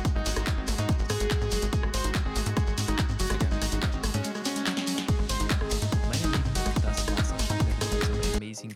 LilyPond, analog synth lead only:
\new Staff \with { instrumentName = "Analog synth lead" } { \time 4/4 \tempo 4 = 143 r16 dis'16 r8 dis'16 r8 dis'16 r8 gis'4~ gis'16 r16 | gis'16 r16 bis'16 r8 gis'16 r8 gis'16 r8 dis'16 r8 fis'16 r16 | r16 dis'16 r8 dis'16 r8 cis'16 r8 cis'4~ cis'16 r16 | gis'16 r16 bis'16 r8 gis'16 r8 gis'16 r8 dis'16 r8 fis'16 r16 |
r16 dis'16 r8 dis'16 r8 dis'16 r8 gis'4~ gis'16 r16 | }